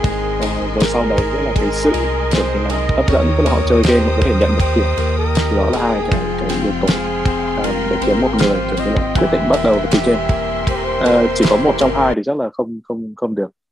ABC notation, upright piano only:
X:1
M:4/4
L:1/8
Q:1/4=79
K:Fm
V:1 name="Upright piano"
A, E A, E A, E A, E | E, B, G B, g B, E B, | F, C F C F C F C | =E, B, G B, G B, =E B, |]